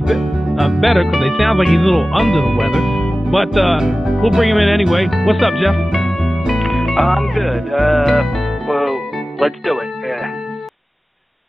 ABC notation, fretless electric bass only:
X:1
M:4/4
L:1/16
Q:1/4=112
K:D
V:1 name="Fretless electric bass" clef=bass
D,,2 D,,2 F,,2 E,,3 z D,,2 E,,2 D,,2 | G,,,2 G,,,2 B,,,2 A,,,3 z G,,,2 A,,,2 G,,,2 | E,,2 E,,2 G,,2 F,,3 z E,,2 F,,2 E,,2 | A,,,2 A,,,2 C,,2 B,,,3 z A,,,2 B,,,2 A,,,2 |
z16 |]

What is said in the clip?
bit uh, better because it sounds like he's a little under the weather. But uh, we'll bring him in anyway. What's up, Jeff? I'm good. Uh, well, let's do it. Yeah.